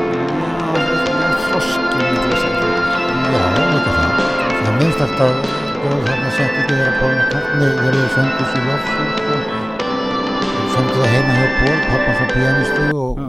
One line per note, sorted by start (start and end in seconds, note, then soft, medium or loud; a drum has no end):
0.00 2.28 F2 medium
0.00 4.77 C3 medium
0.00 1.38 F3 medium
0.00 4.77 A3 soft
0.00 4.77 F4 medium
0.00 0.44 A4 medium
0.00 2.00 A4 medium
0.12 0.74 C4 medium
0.12 floor tom medium
0.29 floor tom medium
0.43 1.37 A3 medium
0.60 floor tom medium
0.74 2.62 C4 medium
0.74 1.07 B4 medium
0.74 2.01 F5 medium
0.74 floor tom medium
1.06 1.67 F4 medium
1.06 1.69 C5 medium
1.06 kick medium
1.06 floor tom medium
1.22 floor tom medium
1.37 2.92 A3 medium
1.53 floor tom medium
1.68 3.25 F4 medium
1.99 3.56 A4 medium
1.99 2.31 C5 medium
1.99 2.31 E5 medium
1.99 kick medium
2.16 floor tom medium
2.30 4.77 F2 medium
2.30 3.87 F3 medium
2.30 2.62 B4 medium
2.30 2.95 F5 medium
2.30 kick medium
2.30 floor tom medium
2.47 mid tom medium
2.62 3.23 C4 medium
2.62 3.25 A4 medium
2.62 floor tom medium
2.77 floor tom medium
2.93 3.85 A3 medium
2.93 3.53 E5 medium
2.93 floor tom medium
3.09 floor tom medium
3.24 4.81 C4 medium
3.24 3.56 E5 medium
3.24 floor tom medium
3.55 4.18 F4 medium
3.55 4.18 D5 medium
3.55 4.46 F5 medium
3.55 kick medium
3.55 floor tom medium
3.55 mid tom medium
3.72 floor tom medium
3.72 mid tom medium
3.87 4.81 A3 medium
4.03 floor tom medium
4.18 4.81 F4 medium
4.18 4.81 C5 medium
4.18 snare medium
4.50 4.81 A4 medium
4.50 kick medium
4.66 floor tom medium
4.79 7.27 A1 medium
4.79 6.37 A2 soft
4.79 9.76 C3 soft
4.79 9.75 A3 soft
4.79 9.75 C4 medium
4.79 5.44 A4 medium
4.79 5.71 E5 medium
4.79 kick medium
4.79 floor tom medium
5.13 mid tom soft
5.28 floor tom medium
5.44 6.98 A3 soft
5.44 kick medium
5.44 snare soft
5.75 8.23 C4 soft
5.75 6.06 B4 soft
5.75 mid tom soft
5.91 floor tom medium
6.06 6.68 E4 soft
6.06 6.64 A5 medium
6.06 kick medium
6.38 7.93 B4 soft
6.38 floor tom medium
6.69 8.24 E4 soft
6.69 7.27 G5 medium
6.69 kick medium
6.85 floor tom medium
6.99 7.92 A3 soft
6.99 7.31 C5 medium
7.31 9.76 A1 soft
7.31 8.87 A2 soft
7.31 7.62 B4 medium
7.31 8.27 F#5 medium
7.31 kick medium
7.31 floor tom medium
7.61 8.24 A4 medium
7.61 mid tom soft
7.78 floor tom medium
7.93 9.47 A3 soft
7.93 kick medium
7.93 snare soft
8.23 9.80 C4 soft
8.23 8.55 E5 soft
8.23 9.45 E5 medium
8.23 mid tom soft
8.39 floor tom medium
8.39 mid tom medium
8.55 9.16 E4 soft
8.55 kick medium
8.86 9.80 B4 medium
8.86 floor tom medium
9.17 9.80 E4 soft
9.17 9.80 A4 medium
9.17 kick medium
9.17 mid tom medium
9.33 floor tom medium
9.49 9.79 A3 soft
9.79 12.26 C2 medium
9.79 12.91 C3 medium
9.79 12.27 G3 soft
9.79 10.42 C4 soft
9.79 12.91 D4 medium
9.79 10.42 B4 medium
9.79 11.08 D5 medium
9.79 kick medium
9.79 floor tom medium
10.11 mid tom soft
10.27 floor tom soft
10.42 11.96 C4 soft
10.42 kick medium
10.42 snare soft
10.73 12.30 D4 soft
10.73 11.04 C5 medium
10.73 mid tom medium
10.89 floor tom medium
11.04 11.64 G4 soft
11.04 11.67 D5 medium
11.04 12.29 A5 medium
11.04 kick medium
11.35 12.91 C5 medium
11.35 floor tom medium
11.65 12.91 G4 soft
11.65 kick medium
11.83 floor tom medium
11.96 12.27 C4 medium
11.96 12.29 D5 medium
12.29 12.91 C2 medium
12.29 12.91 G3 medium
12.29 12.89 C4 medium
12.29 12.60 B4 medium
12.29 12.91 G5 medium
12.29 kick medium
12.29 floor tom medium
12.60 12.91 A4 medium
12.60 mid tom medium
12.76 floor tom medium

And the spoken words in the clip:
Já, það er þroski myndi ég segja frekar já, líka það en mér finnst alltaf eh, góð þarna setningi þegar Paul McCartney þegar þeir sömdu sér Lofsjú sko, og sömdu það heima hjá Paul pappans var pianisti og, Já.